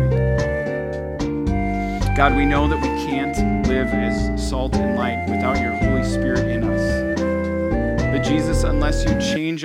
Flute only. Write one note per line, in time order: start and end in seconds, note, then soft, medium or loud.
0.00 0.17 C5 medium
0.16 1.22 D5 medium
1.49 1.98 F5 medium
2.03 2.60 G5 medium
2.58 3.14 A5 loud
3.12 3.69 F5 medium
3.68 4.47 E5 medium
4.75 5.04 D5 medium
5.02 5.28 F5 loud
5.29 5.85 F5 loud
5.84 6.09 E5 medium
6.11 6.60 D5 medium
6.65 7.14 D5 medium
7.19 7.76 C5 medium
7.74 8.02 D5 medium
8.01 8.29 E5 medium
8.27 8.83 C5 medium
8.82 9.36 C#5 medium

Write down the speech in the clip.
me? God, we know that we can't live as salt and light without your Holy Spirit in us. That Jesus, unless you change